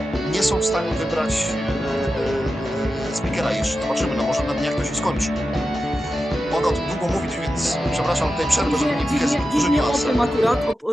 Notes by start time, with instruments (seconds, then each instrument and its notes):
Already playing: overdriven electric guitar D3 A3 D4 F#4
0.12 overdriven electric guitar D3 A3 D4 F#4, lead electric guitar F#4, kick, snare
0.32 overdriven electric guitar D3 A3 D4 F#4, lead electric guitar A4, closed hi-hat
0.44 picked electric bass C#2
0.51 picked electric bass A1, overdriven electric guitar A2 E3 A3 C#4 E4, kick
0.70 overdriven electric guitar A2 E3 A3 C#4 E4, picked electric bass A2, lead electric guitar B4, closed hi-hat
0.90 overdriven electric guitar A2 E3 A3 C#4 E4, lead electric guitar C#5, kick, snare
1.01 picked electric bass A1
1.10 overdriven electric guitar A2 E3 A3 C#4 E4, lead electric guitar C#5, closed hi-hat
1.20 picked electric bass A2
1.29 overdriven electric guitar A2 E3 A3 C#4 E4, kick
1.39 picked electric bass A1
1.49 overdriven electric guitar A2 E3 A3 C#4 E4, picked electric bass A2, closed hi-hat
1.67 overdriven electric guitar A2 E3 A3 C#4 E4, kick, snare
1.78 picked electric bass E2
1.86 overdriven electric guitar A2 E3 A3 C#4 E4, closed hi-hat
1.97 picked electric bass F#1
2.07 picked electric bass A1, overdriven electric guitar A2 E3 A3 C#4 E4, kick
2.26 picked electric bass F#1, overdriven electric guitar A2 E3 A3 C#4 E4, closed hi-hat
2.46 overdriven electric guitar A2 E3 A3 C#4 E4, kick, snare
2.56 picked electric bass A1
2.64 overdriven electric guitar A2 E3 A3 C#4 E4, closed hi-hat
2.76 picked electric bass A2
2.84 overdriven electric guitar A2 E3 A3 C#4 E4, kick
2.95 picked electric bass A1
3.04 picked electric bass A1, overdriven electric guitar A2 E3 A3 C#4 E4, closed hi-hat
3.23 picked electric bass B1, overdriven electric guitar A2 E3 A3 C#4 E4, kick, snare
3.42 picked electric bass C#2, overdriven electric guitar A2 E3 A3 C#4 E4, lead electric guitar E5, closed hi-hat
3.62 picked electric bass D2, overdriven electric guitar D3 A3 D4 F#4, lead electric guitar C5, kick
3.81 picked electric bass D3, overdriven electric guitar D3 A3 D4 F#4, lead electric guitar E5, closed hi-hat
4.00 overdriven electric guitar D3 A3 D4 F#4, lead electric guitar C5, kick, snare, clap
4.10 picked electric bass D2
4.20 overdriven electric guitar D3 A3 D4 F#4, lead electric guitar E5, clap, closed hi-hat
4.30 picked electric bass D3
4.39 overdriven electric guitar D3 A3 D4 F#4, lead electric guitar C5, kick
4.50 picked electric bass D2
4.58 overdriven electric guitar D3 A3 D4 F#4, picked electric bass D3, lead electric guitar D5, closed hi-hat
4.77 overdriven electric guitar D3 A3 D4 F#4, kick, snare, clap
4.88 picked electric bass A1
4.97 overdriven electric guitar D3 A3 D4 F#4, closed hi-hat
5.06 picked electric bass C#2
5.16 picked electric bass D2, overdriven electric guitar D3 A3 D4 F#4, kick
5.36 picked electric bass C#2, overdriven electric guitar D3 A3 D4 F#4, closed hi-hat
5.54 overdriven electric guitar D3 A3 D4 F#4, lead electric guitar F#5, kick, snare, clap
5.64 picked electric bass D2
5.74 overdriven electric guitar D3 A3 D4 F#4, lead electric guitar F#5, closed hi-hat
5.83 picked electric bass D3
5.93 overdriven electric guitar D3 A3 D4 F#4, kick
6.03 picked electric bass D2, snare
6.12 overdriven electric guitar D3 A3 D4 F#4, lead electric guitar D5, closed hi-hat
6.31 overdriven electric guitar D3 A3 D4 F#4, lead electric guitar B4, kick, snare, clap
6.51 overdriven electric guitar D3 A3 D4 F#4, lead electric guitar A4, closed hi-hat
6.60 picked electric bass D2
6.70 picked electric bass E2, overdriven electric guitar E3 G#3 B3 E4 G#4, lead electric guitar E4, kick
6.89 overdriven electric guitar E3 G#3 B3 E4 G#4, picked electric bass E3, closed hi-hat
7.09 overdriven electric guitar E3 G#3 B3 E4 G#4, kick, snare, clap
7.19 picked electric bass E2
7.28 overdriven electric guitar E3 G#3 B3 E4 G#4, closed hi-hat
7.38 picked electric bass E3
7.47 overdriven electric guitar E3 G#3 B3 E4 G#4, kick
7.56 picked electric bass E2, snare
7.66 overdriven electric guitar E3 G#3 B3 E4 G#4, picked electric bass E3, lead electric guitar D5 F#5, closed hi-hat
7.85 overdriven electric guitar E3 G#3 B3 E4 G#4, lead electric guitar D5 F#5, kick, snare, clap
7.95 picked electric bass B1
8.04 overdriven electric guitar E3 G#3 B3 E4 G#4, lead electric guitar D5 F#5, closed hi-hat
8.14 picked electric bass C#2
8.23 picked electric bass E2, overdriven electric guitar E3 G#3 B3 E4 G#4, lead electric guitar G5 B5, kick
8.42 picked electric bass C#2, overdriven electric guitar E3 G#3 B3 E4 G#4, lead electric guitar G5 B5, closed hi-hat
8.62 overdriven electric guitar E3 G#3 B3 E4 G#4, lead electric guitar G5 B5, kick, snare, clap
8.73 picked electric bass E2
8.80 overdriven electric guitar E3 G#3 B3 E4 G#4, lead electric guitar G#5 C#6, clap, closed hi-hat
8.90 picked electric bass E3
9.00 overdriven electric guitar E3 G#3 B3 E4 G#4, lead electric guitar G#5 C#6, kick
9.10 picked electric bass E2
9.19 overdriven electric guitar E3 G#3 B3 E4 G#4, lead electric guitar G#5 C#6, closed hi-hat
9.38 overdriven electric guitar E3 G#3 B3 E4 G#4, lead electric guitar B5, kick, snare, clap
9.57 overdriven electric guitar E3 G#3 B3 E4 G#4, snare
9.67 picked electric bass E2
9.74 picked electric bass D2, overdriven electric guitar D3 F#3 A3 D4 F#4 A4, tonewheel organ A4 D5 F#5 D6, lead electric guitar A4, synth bell D5, kick, crash
9.86 picked electric bass D2
9.95 lead electric guitar A4, open hi-hat
10.15 overdriven electric guitar D3 F#3 A3 D4 F#4 A4, kick, snare
10.23 picked electric bass D2
10.34 picked electric bass A1, overdriven electric guitar D3 F#3 A3 D4 F#4 A4, open hi-hat
10.44 snare
10.52 overdriven electric guitar D3 F#3 A3 D4 F#4 A4, lead electric guitar D5, kick